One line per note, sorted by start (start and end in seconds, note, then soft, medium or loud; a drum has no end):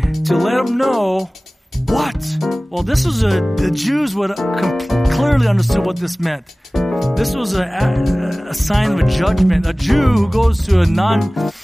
0.03 0.28 D#3 loud
0.14 closed hi-hat soft
0.29 0.64 G3 medium
0.29 0.64 C4 medium
0.29 0.64 F4 medium
0.29 0.65 A#4 medium
0.40 closed hi-hat soft
0.67 closed hi-hat soft
0.82 0.92 A3 soft
0.82 0.92 D4 soft
0.82 0.93 G4 soft
0.82 0.92 C5 medium
0.82 closed hi-hat soft
0.93 closed hi-hat soft
1.19 closed hi-hat soft
1.35 closed hi-hat soft
1.46 closed hi-hat soft
1.72 1.87 C3 medium
1.72 closed hi-hat soft
1.88 2.13 D3 medium
1.88 1.98 F3 soft
1.88 1.98 A#3 soft
1.88 1.98 D#4 soft
1.88 1.98 A4 medium
1.88 closed hi-hat soft
1.98 closed hi-hat soft
2.15 2.39 D#3 medium
2.24 closed hi-hat soft
2.41 2.51 G3 soft
2.41 2.51 C4 soft
2.41 2.51 F4 soft
2.41 2.51 A#4 medium
2.41 closed hi-hat soft
2.51 closed hi-hat soft
2.77 2.93 G2 medium
2.77 closed hi-hat soft
2.93 3.04 C3 medium
3.04 3.19 A2 medium
3.04 closed hi-hat soft
3.20 3.55 G2 medium
3.30 3.70 A3 medium
3.30 3.70 D4 soft
3.30 3.70 G4 soft
3.30 3.70 C5 medium
3.30 closed hi-hat soft
3.57 3.97 D3 loud
3.57 closed hi-hat soft
3.84 closed hi-hat soft
4.10 closed hi-hat soft
4.36 4.63 F3 medium
4.36 4.64 A#3 medium
4.36 4.63 D#4 medium
4.36 4.64 A4 medium
4.36 closed hi-hat soft
4.63 4.77 C4 medium
4.63 4.77 F4 soft
4.63 4.78 A#4 soft
4.63 4.77 D5 medium
4.63 closed hi-hat soft
4.89 5.04 A#2 medium
4.89 5.28 C4 medium
4.89 5.28 F4 medium
4.89 5.28 A#4 soft
4.89 5.29 D5 medium
4.89 closed hi-hat soft
5.05 5.16 D#3 loud
5.05 closed hi-hat soft
5.16 5.31 C3 medium
5.16 closed hi-hat soft
5.32 5.66 A#2 medium
5.43 closed hi-hat soft
5.59 closed hi-hat soft
5.69 6.09 F3 medium
5.69 5.83 A#3 medium
5.69 5.83 D#4 soft
5.69 5.83 G#4 soft
5.69 5.83 C#5 medium
5.69 closed hi-hat soft
5.96 closed hi-hat soft
6.23 closed hi-hat soft
6.49 closed hi-hat soft
6.65 closed hi-hat soft
6.74 6.99 F3 medium
6.74 6.88 B3 medium
6.74 6.88 E4 soft
6.74 6.88 A4 soft
6.74 6.89 D5 medium
6.74 closed hi-hat soft
6.90 7.47 A#3 soft
6.90 7.47 D#4 soft
6.90 7.48 G#4 soft
6.90 7.48 C#5 medium
7.02 7.16 C3 medium
7.02 closed hi-hat soft
7.17 7.27 C#3 medium
7.17 closed hi-hat soft
7.28 7.52 F3 medium
7.28 closed hi-hat soft
7.54 7.78 F3 medium
7.54 closed hi-hat soft
7.80 7.95 C3 medium
7.80 8.53 G#3 soft
7.80 8.53 C#4 soft
7.80 8.53 F#4 soft
7.80 8.53 C5 medium
7.80 closed hi-hat soft
7.95 8.06 C#3 medium
8.06 8.31 F3 medium
8.06 closed hi-hat soft
8.32 closed hi-hat soft
8.57 8.73 D#3 medium
8.57 closed hi-hat soft
8.73 8.85 C3 medium
8.73 closed hi-hat soft
8.84 9.00 C#3 medium
8.84 closed hi-hat soft
9.00 9.11 C3 medium
9.00 9.35 G#3 medium
9.00 9.36 C#4 soft
9.00 9.36 F#4 medium
9.00 9.36 C5 medium
9.11 9.26 D#3 medium
9.11 closed hi-hat soft
9.26 9.37 F3 medium
9.26 closed hi-hat soft
9.37 9.52 F#3 loud
9.37 closed hi-hat soft
9.53 9.63 F3 medium
9.64 9.79 D#3 medium
9.64 closed hi-hat soft
9.79 9.90 C#3 medium
9.79 closed hi-hat soft
9.89 10.05 C3 medium
9.89 10.04 F3 soft
9.89 10.04 A#3 soft
9.89 10.04 D#4 soft
9.89 10.04 G4 medium
9.89 closed hi-hat soft
10.06 10.18 G#2 medium
10.16 10.32 F2 medium
10.16 closed hi-hat soft
10.32 10.43 C2 medium
10.32 closed hi-hat soft
10.42 10.59 D2 medium
10.42 closed hi-hat soft
10.59 10.69 D#2 medium
10.69 10.84 F2 medium
10.69 closed hi-hat soft
10.85 11.20 G#2 medium
10.85 closed hi-hat soft
10.95 closed hi-hat soft
11.10 11.20 G3 soft
11.10 11.21 C4 soft
11.10 11.21 F4 soft
11.10 11.20 G#4 medium
11.21 closed hi-hat soft
11.36 11.52 D#3 medium
11.36 11.52 G#3 soft
11.36 11.52 D4 soft
11.36 11.52 F4 medium
11.48 closed hi-hat soft